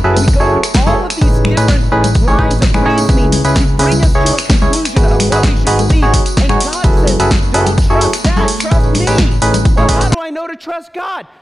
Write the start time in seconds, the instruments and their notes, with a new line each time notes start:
Already playing: ambient pad A3 B3 E5 G#5
0.04 analog synth bass F#1, fm electric piano F#3 E4 G#4 A4 B4
0.17 closed hi-hat, tambourine, high conga
0.28 kick, closed hi-hat, tambourine
0.40 analog synth bass F#1, fm electric piano F#3 E4 G#4 A4 C#5, tambourine
0.63 finger snap, closed hi-hat, tambourine
0.74 kick, snare, closed hi-hat, tambourine
0.86 analog synth bass F#1, fm electric piano A3 E4 G#4 A4 C#5, tambourine, high conga
0.98 ambient pad C#4 B4
1.10 finger snap, closed hi-hat, tambourine
1.21 analog synth bass A1, fm electric piano A2 C#4 D#4 G#4 B4, ambient pad D#5, kick, closed hi-hat, tambourine
1.34 tambourine
1.45 finger snap, high conga
1.57 analog synth bass A1, fm electric piano A2 C#4 D#4 G#4 B4, closed hi-hat, tambourine
1.68 kick, snare, closed hi-hat, tambourine
1.81 tambourine
1.92 analog synth bass A1, fm electric piano A2 C#4 D#4 G#4 B4
2.04 closed hi-hat, tambourine, high conga
2.15 kick, closed hi-hat, tambourine
2.28 analog synth bass A1, fm electric piano A2 C#4 D#4 G#4 C#5, tambourine
2.39 analog synth bass A1, fm electric piano A2 C#4 D#4 G#4 B4, kick
2.50 closed hi-hat, tambourine
2.62 kick, snare, closed hi-hat, tambourine
2.74 analog synth bass A1, fm electric piano A2 C#4 D#4 G#4 B4, finger snap, tambourine, high conga
2.86 analog synth bass A2, fm electric piano C#3 C#4 D#4 G#4 C#5
2.98 closed hi-hat, tambourine
3.09 analog synth bass C#2, fm electric piano C#3 C#4 E4 G#4 B4, kick, closed hi-hat, tambourine
3.17 ambient pad E5
3.21 tambourine
3.32 open hi-hat, high conga
3.45 analog synth bass C#2, fm electric piano C#3 C#4 E4 G#4 B4, closed hi-hat, tambourine
3.56 kick, snare, closed hi-hat, tambourine
3.68 tambourine
3.79 analog synth bass C#2, fm electric piano C#3 C#4 E4 G#4 B4, open hi-hat
3.92 closed hi-hat, tambourine, high conga
4.03 kick, closed hi-hat, tambourine
4.14 analog synth bass C#2, fm electric piano C#3 C#4 E4 G#4 C#5, tambourine
4.26 open hi-hat
4.38 finger snap, closed hi-hat, tambourine
4.50 kick, snare, closed hi-hat, tambourine
4.61 analog synth bass C#2, fm electric piano C#4 E4 G#4 C#5, tambourine, high conga
4.73 ambient pad B3, open hi-hat
4.79 ambient pad F#4
4.85 finger snap, closed hi-hat, tambourine
4.96 analog synth bass G#1, fm electric piano G#3 D#4 F#4 G#4 B4, kick, closed hi-hat, tambourine
5.08 tambourine
5.20 ambient pad D#5, finger snap, open hi-hat, high conga
5.32 analog synth bass G#1, fm electric piano G#3 D#4 F#4 G#4 B4, closed hi-hat, tambourine
5.43 kick, snare, closed hi-hat, tambourine
5.56 tambourine
5.67 analog synth bass G#1, fm electric piano G#3 D#4 F#4 G#4 B4, open hi-hat
5.79 closed hi-hat, tambourine, high conga
5.89 kick, closed hi-hat, tambourine
6.03 analog synth bass G#1, fm electric piano G#3 D#4 F#4 G#4 C#5, tambourine
6.14 kick, open hi-hat
6.26 closed hi-hat, tambourine
6.37 kick, snare, closed hi-hat, tambourine
6.49 analog synth bass G#2, fm electric piano D#4 F#4 G#4 C#5, finger snap, tambourine, high conga
6.60 open hi-hat
6.73 ambient pad A3, closed hi-hat, tambourine
6.84 analog synth bass F#1, fm electric piano F#3 E4 G#4 A4 B4, kick, closed hi-hat, tambourine
6.97 tambourine
7.07 ambient pad E5, open hi-hat, high conga
7.20 analog synth bass F#1, fm electric piano F#3 E4 G#4 A4 B4, closed hi-hat, tambourine
7.31 kick, snare, closed hi-hat, tambourine
7.42 tambourine
7.54 analog synth bass F#1, fm electric piano F#3 E4 G#4 A4 B4, open hi-hat
7.66 closed hi-hat, tambourine, high conga
7.78 kick, closed hi-hat, tambourine
7.90 analog synth bass F#1, fm electric piano F#3 E4 G#4 A4 C#5, tambourine
8.01 open hi-hat
8.13 finger snap, closed hi-hat, tambourine
8.25 kick, snare, closed hi-hat
8.37 analog synth bass F#2, fm electric piano A3 E4 G#4 A4 C#5, tambourine, high conga
8.48 ambient pad C#4, open hi-hat
8.60 ambient pad B4, finger snap, closed hi-hat, tambourine
8.71 analog synth bass A1, fm electric piano A2 C#4 D#4 G#4 B4, kick, closed hi-hat, tambourine
8.83 tambourine
8.88 ambient pad D#5
8.95 finger snap, open hi-hat, high conga
9.07 analog synth bass A1, fm electric piano A2 C#4 D#4 G#4 B4, closed hi-hat, tambourine
9.18 kick, snare, closed hi-hat, tambourine
9.31 tambourine
9.42 analog synth bass A1, fm electric piano A2 C#4 D#4 G#4 B4, open hi-hat
9.54 closed hi-hat, tambourine, high conga
9.65 kick, closed hi-hat, tambourine
9.77 analog synth bass A1, fm electric piano A2 C#4 D#4 G#4 C#5, tambourine
9.89 analog synth bass A1, fm electric piano A2 C#4 D#4 G#4 B4, kick, open hi-hat
10.01 closed hi-hat, tambourine